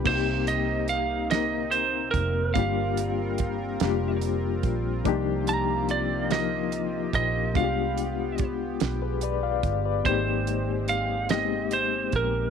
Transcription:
0.04 2.10 C2 loud
0.04 2.53 C3 medium
0.04 1.23 A#3 medium
0.04 2.53 A#3 medium
0.04 1.24 C4 medium
0.04 7.52 C4 medium
0.04 2.53 D#4 medium
0.04 1.25 D#4 medium
0.04 0.49 C5 loud
0.04 kick loud
0.04 crash loud
0.09 0.14 F#4 medium
0.15 1.28 G4 medium
0.47 0.89 D#5 loud
0.47 closed hi-hat medium
0.88 1.31 F5 loud
0.88 closed hi-hat medium
1.31 2.49 A#3 medium
1.31 2.50 C4 medium
1.31 2.50 D#4 medium
1.31 1.74 D#5 loud
1.31 snare loud
1.31 closed hi-hat medium
1.35 2.51 A#4 medium
1.71 2.11 C5 medium
1.71 closed hi-hat medium
2.11 2.56 F1 loud
2.11 2.51 A#4 medium
2.11 kick medium
2.11 closed hi-hat soft
2.54 3.77 G1 loud
2.54 5.03 G3 medium
2.54 3.73 G3 medium
2.54 3.74 A#3 medium
2.54 3.74 D4 medium
2.54 10.01 F4 medium
2.54 3.75 F4 medium
2.54 5.02 A#4 medium
2.54 4.17 F5 loud
2.54 kick loud
2.54 closed hi-hat medium
2.59 3.75 G4 medium
2.97 closed hi-hat medium
3.38 kick medium
3.38 closed hi-hat soft
3.80 4.60 F1 loud
3.80 4.99 G3 medium
3.80 4.99 A#3 medium
3.80 5.00 D4 medium
3.80 5.00 F4 medium
3.80 snare loud
3.80 closed hi-hat medium
3.85 5.01 G4 medium
4.22 closed hi-hat medium
4.63 5.02 A#1 medium
4.63 kick medium
4.63 closed hi-hat soft
5.04 7.10 C2 loud
5.04 7.52 C3 medium
5.04 6.23 F3 loud
5.04 7.52 A#3 medium
5.04 6.24 A#3 loud
5.04 6.24 D4 loud
5.04 6.25 D#4 medium
5.04 12.50 G4 medium
5.04 kick loud
5.04 closed hi-hat medium
5.08 6.25 G4 loud
5.47 5.87 A#5 loud
5.47 closed hi-hat medium
5.89 6.32 D5 medium
5.89 closed hi-hat medium
6.30 7.48 F3 medium
6.30 7.49 A#3 medium
6.30 7.50 D#4 medium
6.30 7.49 F4 medium
6.30 7.50 A#4 medium
6.30 7.14 D#5 loud
6.30 snare loud
6.30 closed hi-hat medium
6.72 closed hi-hat medium
7.13 7.56 A#1 loud
7.13 7.56 D#5 loud
7.13 kick medium
7.13 closed hi-hat soft
7.54 8.77 C2 loud
7.54 8.73 G#3 medium
7.54 8.73 B3 medium
7.54 10.03 B3 medium
7.54 8.74 D4 medium
7.54 8.74 F4 medium
7.54 7.63 F#4 medium
7.54 8.46 F5 medium
7.54 kick loud
7.54 closed hi-hat medium
7.64 8.78 G4 medium
7.98 closed hi-hat medium
8.38 kick loud
8.38 closed hi-hat medium
8.80 9.60 B1 medium
8.80 snare loud
8.80 closed hi-hat medium
9.02 9.22 G#4 medium
9.02 9.21 B4 medium
9.21 9.43 B4 medium
9.21 9.42 D5 medium
9.21 closed hi-hat medium
9.43 9.83 D5 medium
9.43 9.83 F5 medium
9.63 10.02 G1 medium
9.63 kick medium
9.63 closed hi-hat soft
9.85 10.25 B4 medium
9.85 10.25 D5 medium
10.04 12.10 G#1 loud
10.04 11.23 G#3 medium
10.04 12.50 G#3 medium
10.04 11.24 A#3 medium
10.04 11.24 C4 medium
10.04 12.50 C4 medium
10.04 11.24 D#4 medium
10.04 10.85 C5 loud
10.04 kick loud
10.04 closed hi-hat medium
10.09 11.25 G4 loud
10.47 closed hi-hat medium
10.88 11.30 F5 loud
10.88 closed hi-hat medium
11.29 12.48 G#3 medium
11.29 12.49 A#3 medium
11.29 11.38 B3 medium
11.29 11.73 D#5 loud
11.29 snare loud
11.29 closed hi-hat medium
11.33 12.50 D#4 medium
11.33 12.50 G4 medium
11.39 12.50 C4 medium
11.71 12.16 C5 medium
11.71 closed hi-hat medium
12.12 12.50 A#1 medium
12.12 12.50 A#4 medium
12.12 kick medium
12.12 closed hi-hat soft

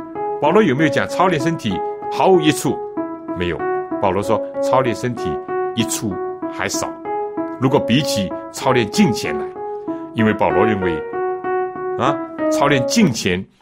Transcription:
0.15 0.32 G#4 medium
0.46 0.63 E4 medium
0.77 0.94 C#4 medium
1.09 1.25 C#4 medium
1.40 1.57 E4 medium
1.71 1.88 G#4 medium
2.02 2.19 G#4 medium
2.34 2.51 F#4 medium
2.65 2.82 G#4 medium
2.97 3.14 E4 medium
3.28 3.45 E4 medium
3.59 3.76 F#4 medium
3.91 4.08 E4 medium
4.22 4.39 C#4 medium
4.54 4.71 C#4 medium
4.86 5.02 E4 medium
5.17 5.33 F#4 medium
5.48 5.65 F#4 medium
5.80 5.96 E4 medium
6.11 6.28 F#4 medium
6.42 6.59 E4 medium
6.74 6.90 E4 medium
7.05 7.22 G#4 medium
7.37 7.54 E4 medium
7.68 7.85 C#4 soft
8.00 8.16 C#4 medium
8.31 8.47 E4 medium
8.62 8.78 G#4 medium
8.94 9.10 G#4 medium
9.25 9.41 F#4 medium
9.56 9.72 G#4 medium
9.88 10.04 E4 medium
10.19 10.35 E4 medium
10.50 10.67 F#4 medium
10.82 10.98 A#4 medium
11.13 11.30 F#4 medium
11.44 11.61 F#4 medium
11.76 11.92 F#4 medium
12.07 12.23 E4 medium
12.38 12.55 D#4 medium
12.69 12.86 C#4 medium
13.01 13.07 B3 medium

